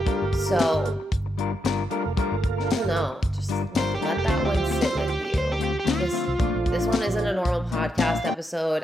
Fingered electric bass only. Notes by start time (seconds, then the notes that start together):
0.22 G1
0.74 G1
1.12 G1
1.64 G1
2.06 F1
2.32 G1
2.84 G1
3.23 G1
3.75 G1
4.17 F1
4.28 D2
4.42 D2
4.95 D2
5.34 D2
5.86 D2
6.27 C2
6.40 A#1
6.54 A#1
7.07 A#1
7.45 A#1
7.97 A#1